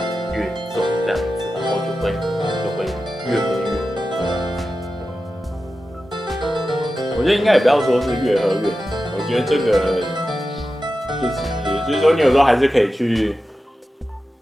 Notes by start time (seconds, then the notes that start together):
Already playing: A2 F3 C4
0.00 F4 F5
0.56 C6
0.70 A5
0.75 A#2 F3
0.79 D4 G4
0.85 A#5
1.40 A5
1.56 C3 E3
1.62 C4 G4
1.67 G5
2.22 A#4
2.40 D3 F3
2.45 A3 F4
2.50 C5
3.06 D5
3.19 F5
3.26 C3 G3
3.31 A#3 C4
3.36 E5
3.65 A4
3.97 G4
4.11 E4
4.18 F2 F3
4.24 A3 C4
4.28 F4
6.11 F3 A4
6.27 G4
6.41 E3 A#4
6.55 A4
6.68 D3 A#4
6.84 D5
6.96 C3 C5
7.11 A#2
7.27 A2
7.39 G2
7.54 A2 D5
7.68 A#2
7.80 C3 E5
8.08 D3 C5
8.36 E3 D5
8.50 C5
8.64 F3 D5
8.79 G3
8.91 A3 C5
9.05 F3
9.19 E3 A4
9.34 D3
9.47 G3 A#4
9.59 C5
9.73 F3 E5
9.86 D5
10.01 E3 C5
10.15 E5
10.28 D3 D5
10.82 E5
11.09 D3 F#5
11.23 E5
11.37 E3 D5
11.51 F#5
11.65 F#3 E5
11.93 G3 E5
12.20 F3 D5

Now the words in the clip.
越重这样子，然后就会就会越喝越浓这样子。我觉得应该也不要说是越喝越，我觉得这个就是就是说，你有时候还是可以去